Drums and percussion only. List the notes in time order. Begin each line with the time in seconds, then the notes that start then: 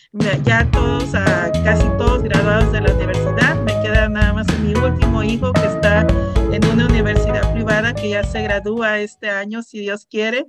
0.20 snare
0.33 high tom
0.47 mid tom
0.60 floor tom
0.73 kick, closed hi-hat
1.00 closed hi-hat
1.27 snare, clap, closed hi-hat
1.54 closed hi-hat
1.80 kick, closed hi-hat
2.07 kick, closed hi-hat
2.34 snare, clap, closed hi-hat
2.61 kick, closed hi-hat
2.88 kick, closed hi-hat
3.14 closed hi-hat
3.41 snare, clap, closed hi-hat
3.68 closed hi-hat
3.95 kick, closed hi-hat
4.22 kick, closed hi-hat
4.48 snare, clap, closed hi-hat
4.75 closed hi-hat
5.02 kick, closed hi-hat
5.29 closed hi-hat
5.56 snare, clap, closed hi-hat
5.83 closed hi-hat
6.09 kick, closed hi-hat
6.36 kick, closed hi-hat
6.62 snare, clap, closed hi-hat
6.89 kick, closed hi-hat
7.16 kick, closed hi-hat
7.43 kick, closed hi-hat
7.70 snare, clap, closed hi-hat
7.97 closed hi-hat
8.23 kick, closed hi-hat
8.50 kick, closed hi-hat
8.77 snare, clap, closed hi-hat
9.04 open hi-hat